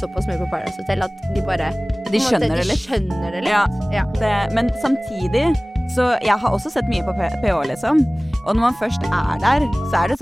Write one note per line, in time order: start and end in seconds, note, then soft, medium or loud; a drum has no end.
0.00 1.31 F#3 soft
0.00 1.31 C#4 soft
0.00 1.32 G#4 soft
0.00 1.32 A4 soft
0.00 1.33 E5 medium
0.00 1.24 F#5 medium
0.18 0.47 C#2 medium
0.18 kick medium
0.32 closed hi-hat medium
0.66 muted fingered electric bass stroke soft
0.66 cross-stick medium
0.66 closed hi-hat medium
0.88 0.99 F#1 medium
1.02 closed hi-hat medium
1.23 1.34 F1 medium
1.23 2.61 E5 medium
1.23 closed hi-hat soft
1.34 1.82 F#1 medium
1.34 3.05 F#3 soft
1.34 3.06 C#4 soft
1.34 3.06 G#4 soft
1.34 3.07 A4 soft
1.34 3.07 E5 medium
1.34 kick medium
1.34 closed hi-hat medium
1.58 closed hi-hat soft
1.71 closed hi-hat medium
1.90 muted fingered electric bass stroke soft
1.90 kick medium
1.90 cross-stick soft
2.05 cross-stick loud
2.05 closed hi-hat medium
2.27 muted fingered electric bass stroke soft
2.27 cross-stick soft
2.40 2.70 A1 medium
2.40 closed hi-hat medium
2.75 muted fingered electric bass stroke soft
2.75 kick medium
2.75 closed hi-hat medium
2.97 3.26 C#2 medium
2.97 kick medium
3.09 4.14 F#3 soft
3.09 4.14 C#4 soft
3.09 4.15 A4 soft
3.09 4.15 E5 medium
3.09 4.15 G#5 soft
3.09 3.42 A5 medium
3.09 closed hi-hat medium
3.45 3.77 F#5 medium
3.45 cross-stick medium
3.45 closed hi-hat medium
3.66 3.84 B1 medium
3.66 kick medium
3.80 4.10 G1 medium
3.80 4.12 D#5 medium
3.80 closed hi-hat medium
3.99 kick medium
4.13 4.61 G#1 medium
4.13 6.89 G#3 medium
4.13 6.89 G#4 soft
4.13 6.90 B4 soft
4.13 6.90 C5 soft
4.13 5.21 E5 medium
4.13 6.90 E5 soft
4.13 6.91 F#5 medium
4.13 kick medium
4.13 closed hi-hat medium
4.50 closed hi-hat medium
4.69 muted fingered electric bass stroke soft
4.69 kick medium
4.69 cross-stick soft
4.84 cross-stick loud
4.84 closed hi-hat medium
5.07 muted fingered electric bass stroke soft
5.07 cross-stick soft
5.20 5.49 B1 medium
5.20 5.56 G#5 medium
5.20 closed hi-hat medium
5.41 cross-stick soft
5.54 6.82 F#5 medium
5.54 muted fingered electric bass stroke soft
5.54 kick medium
5.54 closed hi-hat medium
5.76 6.05 E2 medium
5.76 kick medium
5.90 closed hi-hat medium
6.25 muted fingered electric bass stroke soft
6.25 cross-stick medium
6.25 closed hi-hat medium
6.47 6.57 B1 medium
6.60 closed hi-hat medium
6.80 6.92 C2 medium
6.80 8.19 F5 medium
6.92 7.40 C#2 medium
6.92 8.98 C#3 soft
6.92 8.98 G#3 soft
6.92 8.99 B4 soft
6.92 8.99 D#5 soft
6.92 8.31 F5 medium
6.92 kick medium
6.92 closed hi-hat medium
7.29 closed hi-hat medium
7.48 muted fingered electric bass stroke soft
7.48 kick medium
7.48 cross-stick soft
7.63 cross-stick loud
7.63 closed hi-hat medium
7.86 muted fingered electric bass stroke soft
7.98 8.28 D#2 medium
7.98 closed hi-hat medium
8.20 cross-stick soft
8.33 8.53 C#6 medium
8.33 kick medium
8.33 closed hi-hat medium
8.54 8.67 B5 medium
8.54 kick medium
8.69 8.88 G#5 medium
8.69 muted fingered electric bass stroke soft
8.69 closed hi-hat medium
8.89 9.01 F2 medium
8.89 9.02 F5 medium
9.02 9.21 G1 medium
9.02 9.72 G3 medium
9.02 9.72 D4 soft
9.02 9.72 G4 soft
9.02 9.73 A#4 soft
9.02 9.73 F5 medium
9.02 9.40 A5 medium
9.02 cross-stick medium
9.02 closed hi-hat medium
9.24 9.36 A1 medium
9.24 kick medium
9.38 9.68 F1 medium
9.38 9.75 A#5 medium
9.38 closed hi-hat medium
9.58 kick medium
9.58 closed hi-hat soft
9.71 10.15 F#1 medium
9.71 10.15 F#3 soft
9.71 10.15 C#4 soft
9.71 10.15 F#4 soft
9.71 10.15 A4 soft
9.71 9.81 D#5 soft
9.71 10.10 C#6 medium
9.71 kick medium
9.71 closed hi-hat medium
9.82 10.15 E5 soft
9.95 closed hi-hat soft
10.08 10.15 A5 medium
10.08 closed hi-hat medium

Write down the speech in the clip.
såpass mye på Paradise Hotel at de bare De de, skjønner, måte- det de skjønner det litt. Ja. Ja. Det, men samtidig så jeg har også sett mye på PH, liksom. Og når man først er der, så er det